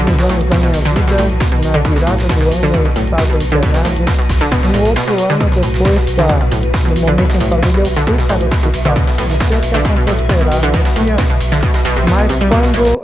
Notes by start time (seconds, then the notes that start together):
Already playing: F#4 B4 A5
0.07 B2, kick, closed hi-hat, open hi-hat
0.19 B2, snare, closed hi-hat
0.29 B1 A2, open hi-hat, ride
0.41 B1, closed hi-hat
0.51 B2, kick, snare, closed hi-hat, ride
0.63 B2, closed hi-hat, ride
0.74 B1, open hi-hat, ride
0.85 B1 D3, snare, closed hi-hat
0.96 B2, kick, closed hi-hat, ride
1.07 B2, snare, closed hi-hat
1.18 B1 A2, open hi-hat, ride
1.30 B1, closed hi-hat
1.40 B2, kick, snare, closed hi-hat, ride
1.52 B2, closed hi-hat, ride
1.62 B1, open hi-hat, ride
1.74 B1 D3, closed hi-hat
1.85 B2, kick, closed hi-hat, ride
1.96 B2, snare, closed hi-hat
2.07 B1 A2, open hi-hat, ride
2.18 B1, snare, closed hi-hat
2.29 B2, kick, snare, closed hi-hat, ride
2.41 B2, snare, closed hi-hat
2.51 B1, open hi-hat, ride
2.63 B1 D3, snare, closed hi-hat
2.74 B2, kick, closed hi-hat, ride
2.85 B2, closed hi-hat
2.96 B1 A2, open hi-hat, ride
3.07 B1, closed hi-hat
3.18 B2, kick, snare, closed hi-hat, ride
3.30 B2, closed hi-hat
3.40 B1, open hi-hat, ride
3.52 B1 D3, closed hi-hat
3.63 B2, kick, closed hi-hat, open hi-hat
3.74 B2, snare, closed hi-hat
3.85 B1 A2, open hi-hat, ride
3.96 B1, closed hi-hat
4.07 B2, kick, snare, closed hi-hat, ride
4.19 B2, closed hi-hat, ride
4.29 B1, kick, snare, open hi-hat, ride
4.41 B1 D3, snare, closed hi-hat
4.52 B2, kick, snare, closed hi-hat, ride
4.63 B2, snare, closed hi-hat
4.74 B1 A2, open hi-hat, ride
4.85 B1, snare, closed hi-hat
4.96 B2, snare, closed hi-hat, ride
5.08 B2, snare, closed hi-hat
5.18 open hi-hat, ride
5.30 D3, snare, closed hi-hat
5.40 B2, kick, closed hi-hat, ride
5.52 B2, snare, closed hi-hat
5.60 B1 A2 E5, open hi-hat, ride
5.74 B1, snare, closed hi-hat
5.85 B2, kick, snare, closed hi-hat, ride
5.96 B2, snare, closed hi-hat
6.07 B1, open hi-hat, ride
6.19 B1 D3, snare, closed hi-hat
6.29 B2, kick, closed hi-hat, ride
6.41 B2, closed hi-hat
6.51 B1 A2, open hi-hat, ride
6.63 B1, closed hi-hat
6.74 B2, kick, snare, closed hi-hat, ride
6.85 B2, closed hi-hat
6.96 B1, open hi-hat, ride
7.07 B1 D3, closed hi-hat
7.18 B2, kick, closed hi-hat, open hi-hat
7.30 B2, snare, closed hi-hat
7.40 B1 A2, open hi-hat, ride
7.52 B1, closed hi-hat
7.63 B2, kick, snare, closed hi-hat, ride
7.74 B2, closed hi-hat, ride
7.85 B1, open hi-hat, ride
7.96 B1 D3, snare, closed hi-hat
8.07 B2, kick, closed hi-hat, ride
8.18 B2, snare, closed hi-hat
8.29 B1 A2, open hi-hat, ride
8.41 B1, closed hi-hat
8.51 B2, kick, snare, closed hi-hat, ride
8.63 B2, closed hi-hat, ride
8.74 B1, open hi-hat, ride
8.85 B1 D3, closed hi-hat
8.96 B2, kick, closed hi-hat, ride
9.07 B2, snare, closed hi-hat
9.18 B1 A2, open hi-hat, ride
9.30 B1, snare, closed hi-hat
9.40 B2, kick, snare, closed hi-hat, ride
9.52 B2, snare, closed hi-hat
9.63 B1, open hi-hat, ride
9.74 B1 D3, snare, closed hi-hat
9.85 B2, kick, closed hi-hat, ride
9.96 B2, closed hi-hat
10.07 B1 A2, open hi-hat, ride
10.19 B1, closed hi-hat
10.29 B2, kick, snare, closed hi-hat, ride
10.41 B2, closed hi-hat
10.51 B1, open hi-hat, ride
10.63 B1 D3, closed hi-hat
10.74 B2, kick, closed hi-hat, open hi-hat
10.85 B2, snare, closed hi-hat
10.96 B1 A2, open hi-hat, ride
11.07 B1, closed hi-hat
11.18 B2, kick, snare, closed hi-hat, ride
11.30 B2, closed hi-hat, ride
11.40 B1, open hi-hat, ride
11.52 B1 D3, snare, closed hi-hat
11.63 B2, kick, closed hi-hat, ride
11.74 B2, snare, closed hi-hat
11.85 B1 B2, open hi-hat, ride
11.96 B1 C3, closed hi-hat
12.07 B3, kick, snare, closed hi-hat, ride
12.19 B2, closed hi-hat, ride
12.29 B1 C3, open hi-hat, ride
12.41 B1 G3, closed hi-hat
12.52 B2, kick, closed hi-hat, ride
12.63 B2, snare, closed hi-hat
12.74 B1 A2, open hi-hat, ride
12.85 B1, snare, closed hi-hat